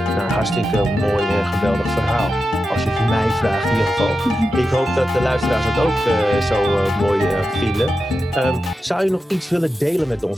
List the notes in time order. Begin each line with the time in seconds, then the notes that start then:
Already playing: F2 A#2 F4
0.06 C4 G4, muted conga, low agogo
0.21 G4
0.28 C2 D#5, muted conga, high conga, low agogo
0.42 D4 G5, high conga
0.49 F3 F5, high conga
0.63 G5, high conga
0.73 A#1 D#4 F5, low conga, low agogo
0.85 D#5, low conga
0.94 F1 C4 A4
0.99 G4
1.09 A4
1.19 F4 F5, low agogo
1.29 F2 C4 A5
1.53 low agogo
1.63 D2 A3
1.74 A4
1.85 D2 C4 F4 A4, low agogo
1.97 A4
2.07 F5, low agogo
2.19 C2 D4 A5
2.29 A4 G5
2.41 A5
2.52 F2 D#4, low agogo
2.64 G4 F5
2.74 F1 C4 D#5
2.86 G4 D#5
2.96 F5, low agogo
3.07 F1 C4 A4 D6
3.30 low agogo
3.41 F1 A#3 G4
3.54 D#5
3.63 G1 C4 A#4 D#5, low agogo
3.76 D#5
3.86 F5, low agogo
3.97 F1 D4 D6
4.09 G5
4.21 D6
4.30 F1 D#4 G5, low agogo
4.42 F5
4.53 F1 C4 G4 A4
4.63 A4
4.74 F4 F5, low agogo
4.87 F2 C4 A5
5.09 low agogo
5.20 D2, muted nylon-string guitar stroke
5.32 A4
5.41 D2 C4 F4 A4, low agogo
5.52 A4
5.63 F5, low agogo
5.75 C2 D4 A5
5.85 A4 G5
5.97 A5
6.08 F2 D#4 G5, low agogo
6.20 G4 F5
6.30 F1 C4 D#5
6.41 D#5
6.52 F5, low agogo
6.65 F1 F4 D6, muted nylon-string guitar stroke
6.89 low agogo
6.99 F1 A#3 A4
7.09 muted clean electric guitar stroke
7.20 G1 C4 G4 D#5, low agogo
7.32 D#5
7.43 F5, low agogo
7.55 F1 D4 D6
7.67 G5
7.79 D6
7.88 F1 D#4 G5, low agogo
8.00 D#5
8.10 F1 C4 A4
8.22 A4
8.33 F5, low agogo
8.44 F2 C4 A5
8.66 low agogo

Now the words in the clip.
Nou, hartstikke mooi en geweldig verhaal. Als je het mij vraagt in ieder geval. Ik hoop dat de luisteraars het ook uh, zo mooi vinden. Um, zou je nog iets willen delen met ons?